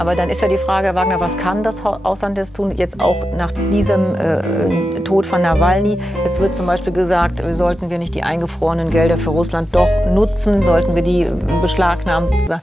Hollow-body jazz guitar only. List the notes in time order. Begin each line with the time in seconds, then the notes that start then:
Already playing: D3 C4 F4 A4
0.14 B4
0.39 C5
0.99 A4
1.20 F3
1.25 B3 D4 F4 B4
3.00 B4 E5
3.56 G3 B3 E4
3.86 C5
4.42 G3 E4
4.70 E4 B4
5.30 C5
5.55 D5
6.14 F4 C5
6.38 F3 A#3 C#4
8.90 G#3 A#3 E4
9.77 G#4 D#5
10.62 C5
11.48 D#4 A#4
12.06 C5
12.32 G#4